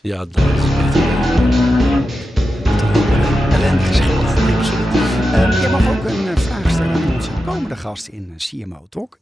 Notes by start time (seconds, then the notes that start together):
0.38 C#1 C#2 C#3, kick, closed hi-hat
0.66 closed hi-hat
0.94 E1 E2 E3, snare, closed hi-hat
1.23 closed hi-hat
1.37 B1 B2 B3, kick
1.52 closed hi-hat
1.80 C#2 C#3 C#4, kick, closed hi-hat
2.09 closed hi-hat
2.36 kick, closed hi-hat
2.65 G#1 G#2 G#3, kick, snare, closed hi-hat
2.94 snare, closed hi-hat
3.09 C#1 C#2 C#3, kick
3.23 snare, closed hi-hat
3.51 F#1 F#2 F#3, kick, snare, closed hi-hat
3.80 closed hi-hat
3.94 C#1 C#2 C#3, kick
4.08 closed hi-hat
4.36 A1 A2 A3, kick, closed hi-hat
4.65 closed hi-hat
4.94 B1 B2 B3, snare, closed hi-hat
5.22 closed hi-hat
5.37 F#2 F#3 F#4, kick
5.52 closed hi-hat
5.80 A2 A3 A4, kick, closed hi-hat
6.08 snare, closed hi-hat
6.37 kick, closed hi-hat
6.65 E2 E3 E4, kick, closed hi-hat
6.94 snare, closed hi-hat
7.08 A1 A2 A3, kick
7.23 snare, closed hi-hat
7.36 E2 E3 E4, kick
7.51 closed hi-hat
7.66 A1 A2 A3
7.80 F#1 F#2 F#3, snare, closed hi-hat
7.94 A1 A2 A3, snare
8.09 C#2 C#3 C#4, snare
8.23 A1 A2 A3, snare